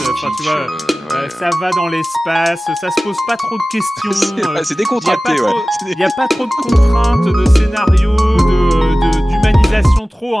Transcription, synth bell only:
\new Staff \with { instrumentName = "Synth bell" } { \time 4/4 \key bes \minor \tempo 4 = 144 des'''8 c'''8 des'''8 ees'''8 r8 ees'''4 des'''8 | c'''4 bes''8 aes''8. aes''8 bes''8. c'''8 | des'''8 c'''8 des'''8 ees'''8 r8 ees'''4 des'''8 | c'''4 bes''8 aes''8. aes''8 bes''8. c'''8 |
des'''8 c'''8 des'''8 ees'''8 r8 ees'''4 des'''8 | c'''4 bes''8 aes''8. aes''8 bes''8. c'''8 | }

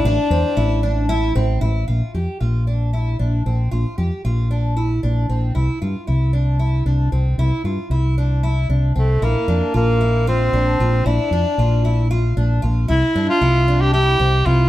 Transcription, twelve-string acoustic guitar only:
\new Staff \with { instrumentName = "Twelve-string acoustic guitar" } { \time 7/8 \key bes \lydian \tempo 4 = 114 d'8 c'8 e'8 d'8 e'8 c'8 e'8 | f'8 g'8 f'8 d'8 e'8 d'8 c'8 | f'8 g'8 f'8 d'8 e'8 d'8 c'8 | e'8 f'8 e'8 d'8 e'8 d'8 c'8 |
e'8 f'8 e'8 d'8 e'8 d'8 c'8 | e'8 d'8 f'8 e'8 f'8 d'8 f'8 | e'8 d'8 f'8 e'8 f'8 d'8 f'8 | e'8 d'8 e'8 d'8 e'8 c'8 e'8 | }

